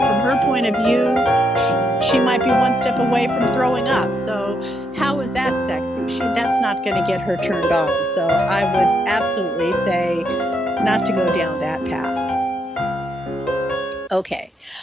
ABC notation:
X:1
M:3/4
L:1/16
Q:1/4=125
K:Fm
V:1 name="Grand piano"
[dfa]2 f g3 e f e2 g f | [Bdg]3 [Bdf]4 e [GBd]3 f | [c=eg]3 f4 e [Adf]3 d | [FGc]8- [FGc]2 z2 |
c6 f2 g4 | f4 e d c2 d4 | f e f a g3 f d3 _c | c4 d f =e f g f e d |
c6 f a g4 | f6 c2 d4 |]
V:2 name="Grand piano" clef=bass
D,,4 [F,A,D]4 [F,A,D]4 | B,,,4 [F,G,D]4 [F,G,D]4 | C,,4 [=E,G,C]4 [D,,F,A,F]4 | C,,4 [G,CF]4 [C,,G,C=E]4 |
F,,4 [A,CF]8 | D,,4 [A,DF]8 | D,,4 [A,_CF]8 | C,,4 [A,CF]4 [C,,G,C=E]4 |
F,,4 [A,CF]8 | D,,4 [A,DF]8 |]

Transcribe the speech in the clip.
from her point of view, she might be one step away from throwing up. So how is that sexy? She that's not going to get her turned on. So I would absolutely say not to go down that path. Okay.